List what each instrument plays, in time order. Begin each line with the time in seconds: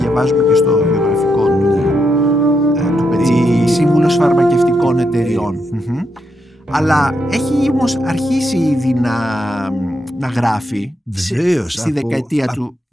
Already playing: harp C2 E3 G3 D4
0.00 harp E4, alto flute A4
0.80 harp C2 E3
0.85 harp G3 D4
0.90 harp E4, alto flute G4
1.77 harp C2 E3
1.82 harp G3 D4
1.87 alto flute D4, harp E4
2.78 harp C2 F3
2.82 harp A3 B3
2.88 harp E4, alto flute E4
3.45 alto flute F4
6.68 harp C2, alto flute C4
6.78 harp G2
6.89 harp E3
7.00 harp G3
7.10 harp B3
7.20 harp E4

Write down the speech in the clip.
διαβάζουμε και στο βιογραφικό του ναι. του Πετζίκη, η... σύμβουλος φαρμακευτικών ναι. εταιριών αλλά έχει όμως αρχίσει ήδη να, να γράφει Βεβαίως, στη από, δεκαετία του...